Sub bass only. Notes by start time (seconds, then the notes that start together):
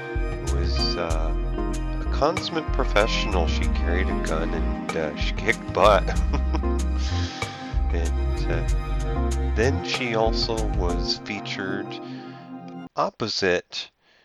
0.47 C2
0.78 G1
1.10 F1
1.58 F1
2.05 A#1
2.68 F1
3.31 C2
4.10 F1
4.57 A#1
5.84 G#1
6.15 C2
6.63 C2
7.10 F2
7.73 C2
8.36 G1
9.16 C2
9.63 F2
10.57 G1
10.74 A#1
10.89 G1